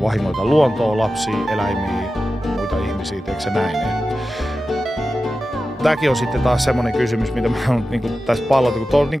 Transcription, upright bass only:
0.00 0.35 C2 medium
0.45 0.91 G1 medium
1.02 1.48 G1 medium
1.59 2.04 D2 medium
2.15 2.60 G1 medium
2.71 3.16 D2 medium
3.27 3.72 D2 medium
3.83 4.28 A1 medium
4.40 4.85 D2 medium
4.97 5.41 A1 medium
5.53 5.97 G1 medium
6.08 6.32 A#1 medium
6.36 6.60 C2 loud
7.21 7.66 A1 medium
7.76 8.21 G1 medium
8.33 8.78 D2 medium
8.89 9.11 G1 medium

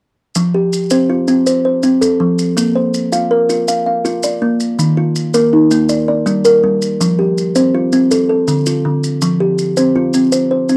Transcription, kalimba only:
0.36 0.73 F3 medium
0.54 1.10 G4 medium
0.91 1.27 C4 medium
0.91 1.45 C5 medium
1.10 1.65 F4 medium
1.28 1.65 C4 medium
1.47 1.64 C5 medium
1.65 2.20 C5 medium
1.83 2.20 C4 medium
2.01 2.57 A4 medium
2.20 2.57 F3 medium
2.57 2.94 A#3 medium
2.75 3.31 C5 medium
3.12 3.48 F4 medium
3.12 3.67 F5 medium
3.31 3.86 A#4 medium
3.49 3.86 F4 medium
3.68 3.85 F5 medium
3.86 4.42 F5 medium
4.05 4.42 F4 medium
4.24 4.79 D5 medium
4.42 4.79 A#3 medium
4.79 5.15 D#3 medium
4.97 5.52 F4 medium
5.34 5.70 A#3 medium
5.34 5.89 A#4 medium
5.53 6.08 D#4 medium
5.71 5.89 A#3 medium
5.89 6.07 D5 medium
6.08 6.63 D5 medium
6.26 6.62 G3 medium
6.45 7.00 A#4 medium
6.64 7.00 G3 medium
7.00 7.37 F3 medium
7.19 7.74 G4 medium
7.56 7.92 C4 medium
7.56 8.11 C5 medium
7.75 8.30 F4 medium
7.93 8.11 C4 medium
8.11 8.28 A4 medium
8.29 8.85 A4 medium
8.48 8.84 D3 medium
8.67 9.22 F4 medium
8.85 9.22 D3 medium
9.22 9.59 F3 medium
9.40 9.96 G4 medium
9.77 10.13 C4 medium
9.77 10.31 C5 medium
9.96 10.51 F4 medium
10.14 10.51 C4 medium
10.32 10.50 C5 medium
10.51 10.76 C5 medium
10.69 10.76 C4 medium

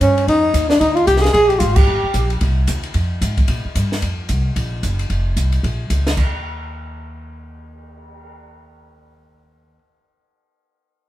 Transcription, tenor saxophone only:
0.02 0.26 C#4 medium
0.29 0.68 D#4 medium
0.69 0.79 D4 medium
0.80 0.97 D#4 loud
0.96 1.07 F4 medium
1.07 1.21 G4 loud
1.21 1.32 G#4 medium
1.33 1.50 G#4 loud
1.48 1.61 G4 medium
1.59 1.77 F4 medium
1.75 2.30 G4 medium

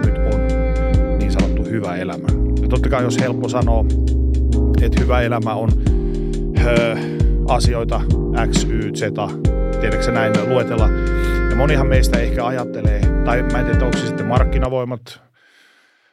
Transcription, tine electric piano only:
0.00 2.30 D#3 medium
0.00 0.92 F3 medium
0.00 0.93 C4 medium
0.00 0.94 D4 medium
0.00 0.96 G4 medium
0.00 2.30 A4 medium
0.92 2.19 F3 medium
0.92 2.20 C4 medium
0.92 2.20 D4 medium
0.92 2.21 D#4 medium
0.92 2.21 G4 medium
0.97 2.22 C5 medium
2.26 2.93 A#2 medium
2.26 2.93 A#3 medium
2.26 2.94 C4 medium
2.26 2.95 D#4 medium
2.31 2.95 G#4 medium
2.98 4.42 A#2 medium
2.98 4.43 A#3 medium
2.98 4.43 C4 medium
2.98 4.44 D#4 medium
3.02 4.44 G4 medium
4.50 5.78 A#2 medium
4.50 5.78 A#3 medium
4.50 5.79 C4 medium
4.50 5.79 D#4 medium
4.55 5.80 G#4 medium
5.85 6.51 D#3 medium
5.85 6.52 A#3 medium
5.85 6.52 D4 medium
5.85 6.53 F4 medium
5.90 6.54 G4 medium
6.56 8.00 D#3 medium
6.56 8.01 A#3 medium
6.56 8.01 D4 medium
6.56 8.02 F4 medium
6.61 8.03 A#4 medium
8.08 9.36 D#3 medium
8.08 9.36 A#3 medium
8.08 9.37 D4 medium
8.08 9.38 F4 medium
8.13 9.38 G4 medium
9.43 10.09 F3 medium
9.43 10.10 C4 medium
9.43 10.10 D#4 medium
9.43 10.11 G4 medium
9.47 10.11 G#4 medium
9.47 10.12 A#4 medium
10.13 11.58 F3 medium
10.13 11.59 C4 medium
10.13 11.59 D#4 medium
10.13 11.60 G4 medium
10.13 11.60 G#4 medium
10.18 11.61 C5 medium
11.66 12.94 F3 medium
11.66 12.94 C4 medium
11.66 12.95 D#4 medium
11.66 12.95 G4 medium
11.70 12.96 G#4 medium
11.70 12.96 C5 medium
13.01 13.69 D#3 medium
13.01 13.67 F3 medium
13.01 13.68 C4 medium
13.01 13.68 D4 medium
13.01 13.69 G4 medium
13.06 13.70 A4 medium
13.72 14.65 D#3 medium
13.72 14.65 F3 medium
13.72 14.65 C4 medium
13.72 14.65 D4 medium
13.72 14.65 G4 medium
13.77 14.65 A4 medium

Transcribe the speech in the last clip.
nyt on niin sanottu hyvä elämä. Ja totta kai jos helppo sanoa, että hyvä elämä on ö, asioita X, Y, Z, tiedätkö näin luetella. Ja monihan meistä ehkä ajattelee, tai mä en tiedä, onko se sitten markkinavoimat,